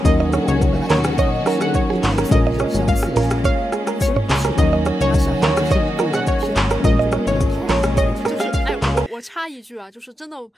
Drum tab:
HH |------o-------o-|------o-------o-|------o-------o-|------o-------o-|
SH |x-xxx-xxx-xxx-xx|x-xxx-xxx-xxx-xx|x-xxx-xxx-xxx-xx|x-xxx-xxx-xxx-xx|
CP |------x-------x-|--------------x-|------x-------x-|------x-------x-|
SD |--r----r--rr---r|--r--r-r--rr---r|--r----r--rr---r|--r----r--rr---r|
T2 |----------------|-------------o--|----------------|----------------|
BD |o---o---o---o---|o---o---o---o---|o---o---o---o---|o---o---o---o---|